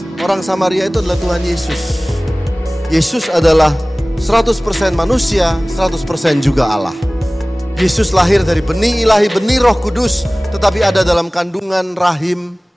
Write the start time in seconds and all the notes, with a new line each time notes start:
Already playing: E2 C#3 E3 G#3 B3 C#4 E4 F#4 B4, riser
0.19 B3 E4, clap, closed hi-hat
0.38 G#3 D#4, closed hi-hat
0.57 E3 E4
0.95 B1 D#3 F#3 B3 F#4 B4, kick, closed hi-hat, crash, downlifter
1.14 B1 C#5, kick, open hi-hat
1.33 cross-stick, closed hi-hat
1.52 closed hi-hat
1.71 B4, clap, closed hi-hat
1.90 B1 A#4, kick, closed hi-hat
1.96 closed hi-hat
2.02 closed hi-hat
2.09 F#2 G#4, kick, closed hi-hat
2.27 F#2 A#4, kick, closed hi-hat
2.47 B1 B4, kick, closed hi-hat
2.66 C#5, open hi-hat
2.85 cross-stick, closed hi-hat
3.04 closed hi-hat
3.23 B4, clap, closed hi-hat
3.42 B1 A#4, kick, closed hi-hat
3.48 closed hi-hat
3.54 closed hi-hat
3.61 B4, closed hi-hat
3.80 closed hi-hat
3.99 E1 C#3 G#3 E4, kick, closed hi-hat
4.18 E1 F#4, kick, open hi-hat
4.37 cross-stick, closed hi-hat
4.55 closed hi-hat
4.74 B1 E4, clap, closed hi-hat
4.93 E1 D#4, kick, closed hi-hat
5.00 closed hi-hat
5.06 closed hi-hat
5.12 E1 C#4, kick, closed hi-hat
5.32 E1 D#4, kick, closed hi-hat
5.50 E1 E4, kick, closed hi-hat
5.69 F#4, open hi-hat
5.88 cross-stick, closed hi-hat
6.08 closed hi-hat
6.26 E4, clap, closed hi-hat
6.45 E1 D#4, kick, closed hi-hat
6.65 E4
7.02 B1 D#3 F#3 F#4 B4, kick, closed hi-hat
7.21 B1 C#5, kick, open hi-hat
7.41 cross-stick, closed hi-hat
7.59 closed hi-hat
7.78 B4, clap, closed hi-hat
7.97 B1 A#4, kick, closed hi-hat
8.04 closed hi-hat
8.10 closed hi-hat
8.16 F#2 G#4, kick, closed hi-hat
8.35 F#2 A#4, kick, closed hi-hat
8.54 B1 B4, kick, closed hi-hat
8.73 C#5, open hi-hat
8.92 cross-stick, closed hi-hat
9.11 closed hi-hat
9.30 B4, clap, closed hi-hat
9.49 B1 A#4, kick, closed hi-hat
9.56 closed hi-hat
9.62 closed hi-hat
9.68 B4, closed hi-hat
9.87 closed hi-hat
10.06 C#2 C#3 G#3 B3 E4 C#5, kick, closed hi-hat
10.25 C#2 D#5, kick, open hi-hat
10.44 cross-stick, closed hi-hat
10.63 closed hi-hat
10.82 G#2 C#5, clap, closed hi-hat
11.01 C#2 B4, kick, closed hi-hat
11.08 closed hi-hat